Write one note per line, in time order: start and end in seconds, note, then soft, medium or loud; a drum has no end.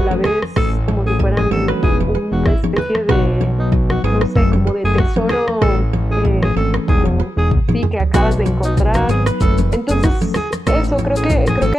0.00 0.56 B4 medium
0.00 impact medium
0.10 0.26 F#3 medium
0.10 0.26 A3 medium
0.10 0.26 C#4 medium
0.10 0.26 A4 medium
0.10 0.22 C#5 medium
0.10 high conga medium
0.24 0.40 G#4 medium
0.24 0.39 A4 medium
0.24 cross-stick loud
0.24 low conga medium
0.42 cross-stick medium
0.42 high conga medium
0.56 1.47 A1 loud
0.56 0.75 E3 medium
0.56 0.75 A3 medium
0.56 0.75 C#4 medium
0.56 0.75 A4 loud
0.56 0.72 A4 loud
0.56 0.70 B4 loud
0.56 kick loud
0.56 cross-stick medium
0.56 low conga medium
0.88 1.02 C#5 medium
0.88 high conga medium
1.05 1.48 E3 medium
1.05 1.48 A3 medium
1.05 1.48 C#4 medium
1.05 1.18 G#4 medium
1.05 1.48 A4 medium
1.19 1.33 E5 medium
1.19 kick medium
1.37 1.50 G#4 medium
1.37 cross-stick medium
1.37 high conga medium
1.51 1.73 G#1 medium
1.51 1.80 E3 medium
1.51 1.80 A3 medium
1.51 1.80 C#4 medium
1.51 1.80 A4 medium
1.51 1.66 A4 medium
1.51 1.68 C#5 medium
1.68 2.14 B4 medium
1.68 cross-stick medium
1.82 2.18 E1 loud
1.82 2.01 E3 medium
1.82 2.01 B3 medium
1.82 2.01 D#4 medium
1.82 2.01 G#4 loud
1.82 1.98 G#4 medium
1.82 kick loud
1.82 low conga medium
2.00 2.11 C#5 medium
2.00 high conga medium
2.15 2.28 B4 medium
2.31 2.54 E1 medium
2.31 2.47 E3 medium
2.31 2.47 B3 medium
2.31 2.47 D#4 medium
2.31 2.44 F#4 medium
2.31 2.47 G#4 medium
2.46 2.61 E4 medium
2.46 kick medium
2.46 cross-stick medium
2.63 2.79 E3 medium
2.63 2.79 B3 medium
2.63 2.79 D#4 medium
2.63 2.79 G#4 medium
2.63 2.75 C#5 medium
2.63 high conga medium
2.77 2.91 G#4 medium
2.77 2.93 B4 medium
2.77 cross-stick loud
2.77 low conga medium
2.95 cross-stick medium
2.95 high conga medium
3.09 4.00 B1 loud
3.09 3.27 F#3 medium
3.09 3.27 B3 medium
3.09 3.28 D#4 medium
3.09 3.25 F#4 medium
3.09 3.23 B4 loud
3.09 3.28 B4 medium
3.09 kick loud
3.09 cross-stick medium
3.09 low conga medium
3.41 3.54 C#5 medium
3.41 high conga medium
3.58 4.00 F#3 medium
3.58 4.00 B3 medium
3.58 4.00 D#4 medium
3.58 3.71 D#4 medium
3.58 4.00 B4 medium
3.72 3.86 D#5 medium
3.72 kick medium
3.90 4.02 F#4 medium
3.90 cross-stick medium
3.90 high conga medium
4.04 4.26 G#1 medium
4.04 4.33 F#3 medium
4.04 4.33 B3 medium
4.04 4.33 D#4 medium
4.04 4.19 G#4 medium
4.04 4.33 B4 medium
4.04 4.18 C#5 medium
4.21 4.32 B4 medium
4.21 cross-stick medium
4.35 4.70 F#1 loud
4.35 4.54 F#3 medium
4.35 4.54 A3 medium
4.35 4.54 C#4 medium
4.35 4.54 A4 medium
4.35 4.51 A4 medium
4.35 kick loud
4.35 low conga medium
4.53 4.64 C#5 medium
4.53 high conga medium
4.67 4.81 B4 medium
4.84 5.07 F#1 medium
4.84 5.00 F#3 medium
4.84 5.00 A3 medium
4.84 5.00 C#4 medium
4.84 4.97 G#4 medium
4.84 5.00 A4 medium
4.98 5.14 F#4 medium
4.98 kick medium
4.98 cross-stick loud
5.16 5.31 F#3 medium
5.16 5.32 A3 medium
5.16 5.32 C#4 medium
5.16 5.32 A4 medium
5.16 5.27 C#5 medium
5.16 high conga medium
5.29 5.45 G#4 medium
5.29 5.44 A4 medium
5.29 cross-stick loud
5.29 low conga medium
5.48 cross-stick medium
5.48 high conga medium
5.61 6.52 A1 loud
5.61 5.80 E3 medium
5.61 5.80 A3 medium
5.61 5.80 C#4 medium
5.61 5.80 A4 loud
5.61 5.77 A4 loud
5.61 5.75 B4 loud
5.61 kick loud
5.61 cross-stick medium
5.61 low conga medium
5.93 6.07 C#5 medium
5.93 high conga medium
6.10 6.53 E3 medium
6.10 6.53 A3 medium
6.10 6.53 C#4 medium
6.10 6.23 G#4 medium
6.10 6.53 A4 medium
6.25 6.38 E5 medium
6.25 kick medium
6.43 6.55 G#4 medium
6.43 cross-stick medium
6.43 high conga medium
6.56 6.79 G#1 medium
6.56 6.85 E3 medium
6.56 6.85 A3 medium
6.56 6.85 C#4 medium
6.56 6.86 A4 medium
6.56 6.72 A4 medium
6.56 6.70 C#5 medium
6.74 6.85 B4 medium
6.74 cross-stick medium
6.87 7.23 E1 loud
6.87 7.06 E3 medium
6.87 7.06 B3 medium
6.87 7.06 D#4 medium
6.87 7.06 G#4 loud
6.87 7.03 G#4 medium
6.87 kick loud
6.87 low conga medium
7.05 7.16 C#5 medium
7.05 high conga medium
7.20 7.33 B4 medium
7.36 7.59 E1 medium
7.36 7.52 E3 medium
7.36 7.52 B3 medium
7.36 7.52 D#4 medium
7.36 7.53 G#4 medium
7.36 7.50 G#4 medium
7.51 kick medium
7.51 high tom medium
7.68 7.84 E3 medium
7.68 7.84 B3 medium
7.68 7.84 D#4 medium
7.68 7.84 G#4 medium
7.68 7.80 C#5 medium
7.68 mid tom medium
7.68 high conga medium
7.83 7.96 G#4 medium
7.83 mid tom medium
7.83 low conga medium
8.00 floor tom medium
8.00 high conga medium
8.13 9.05 B1 loud
8.13 8.32 F#3 medium
8.13 8.32 B3 medium
8.13 8.33 D#4 medium
8.13 8.29 F#4 loud
8.13 8.33 B4 medium
8.13 8.28 B4 loud
8.13 kick loud
8.13 cross-stick medium
8.13 low conga medium
8.13 shaker medium
8.31 shaker medium
8.46 8.59 C#5 medium
8.46 high conga medium
8.46 shaker soft
8.63 9.05 F#3 medium
8.63 9.05 B3 medium
8.63 9.05 D#4 medium
8.63 8.76 D#4 medium
8.63 9.06 B4 medium
8.63 shaker medium
8.77 8.91 D#5 medium
8.77 kick medium
8.77 shaker medium
8.94 9.08 F#4 medium
8.94 cross-stick medium
8.94 high conga medium
8.94 shaker medium
9.09 9.31 G#1 medium
9.09 9.38 F#3 medium
9.09 9.38 B3 medium
9.09 9.38 D#4 medium
9.09 9.24 G#4 medium
9.09 9.38 B4 medium
9.09 9.26 C#5 medium
9.09 shaker medium
9.26 9.72 B4 medium
9.26 cross-stick medium
9.26 shaker medium
9.40 9.76 F#1 loud
9.40 9.59 F#3 medium
9.40 9.59 A3 medium
9.40 9.59 C#4 medium
9.40 9.59 A4 medium
9.40 9.56 A4 medium
9.40 kick loud
9.40 low conga medium
9.40 shaker medium
9.58 9.69 C#5 medium
9.58 high conga medium
9.58 shaker medium
9.72 9.86 B4 medium
9.72 shaker soft
9.89 10.12 F#1 medium
9.89 10.05 F#3 medium
9.89 10.05 A3 medium
9.89 10.05 C#4 medium
9.89 10.02 G#4 medium
9.89 10.05 A4 medium
9.89 shaker medium
10.03 10.19 F#4 medium
10.03 kick loud
10.03 cross-stick loud
10.03 shaker medium
10.20 10.36 F#3 medium
10.20 10.36 A3 medium
10.20 10.37 C#4 medium
10.20 10.37 A4 medium
10.20 10.33 C#5 medium
10.20 high conga medium
10.20 shaker soft
10.34 10.51 G#4 medium
10.34 10.49 A4 medium
10.34 cross-stick loud
10.34 low conga medium
10.34 shaker medium
10.52 cross-stick medium
10.52 high conga medium
10.52 shaker medium
10.66 11.57 A1 loud
10.66 10.85 E3 medium
10.66 10.85 A3 medium
10.66 10.85 C#4 medium
10.66 10.85 A4 loud
10.66 10.82 A4 loud
10.66 10.81 B4 loud
10.66 kick loud
10.66 cross-stick loud
10.66 low conga medium
10.66 shaker medium
10.84 shaker medium
10.98 11.12 C#5 medium
10.98 high conga medium
10.98 shaker soft
11.15 11.58 E3 medium
11.15 11.58 A3 medium
11.15 11.58 C#4 medium
11.15 11.29 G#4 medium
11.15 11.58 A4 medium
11.15 shaker medium
11.30 11.44 E5 medium
11.30 kick medium
11.30 shaker medium
11.46 11.60 G#4 medium
11.46 cross-stick medium
11.46 high conga medium
11.46 shaker medium
11.61 11.74 G#1 medium
11.61 11.74 E3 medium
11.61 11.74 A3 medium
11.61 11.74 C#4 medium
11.61 11.74 A4 medium
11.61 11.74 C#5 medium
11.61 shaker medium